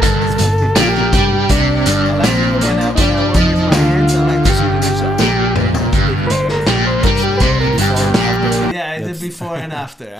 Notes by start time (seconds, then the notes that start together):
0.00 G1 G2 A4, kick, closed hi-hat
0.22 tambourine
0.38 G1 G2, closed hi-hat, tambourine
0.58 tambourine
0.76 A#1 A#2 G4, snare, closed hi-hat, tambourine
0.81 F4
0.88 G4
0.96 tambourine
1.13 G2 G3, kick, closed hi-hat, tambourine
1.49 C2 C3 D4, kick, closed hi-hat
1.86 G1 G2, closed hi-hat, tambourine
2.06 tambourine
2.24 A#1 A#2 C4, snare, closed hi-hat, tambourine
2.43 tambourine
2.61 D4, snare, closed hi-hat, tambourine
2.81 tambourine
2.95 G2 G3 D#4, kick, closed hi-hat
3.00 D4, tambourine
3.17 tambourine
3.34 F2 F3 D#4, kick, closed hi-hat, tambourine
3.56 tambourine
3.70 D2 D3, snare, closed hi-hat, tambourine
3.75 F4
3.91 tambourine
4.09 closed hi-hat, tambourine
4.29 tambourine
4.45 G1 G2 G4, kick, closed hi-hat, tambourine
4.82 closed hi-hat, tambourine
5.01 tambourine
5.18 A#1 A#2, snare, tambourine
5.56 mid tom, tambourine
5.74 floor tom, tambourine
5.93 G1 G2 D3, kick, closed hi-hat
6.27 G1 B4, closed hi-hat
6.31 G2 C5
6.48 A#4, snare
6.56 G3
6.67 A#1 A#2 G4, snare, closed hi-hat
6.87 C5
7.03 G2 G3 A#4, kick, closed hi-hat
7.18 G3
7.23 G4
7.37 C2 B4 C5, kick, closed hi-hat
7.42 C3
7.60 A#4
7.78 G1 G2 G4, closed hi-hat
7.96 closed hi-hat
8.14 A#1 A#2 G4, snare, closed hi-hat
8.39 D3
8.52 closed hi-hat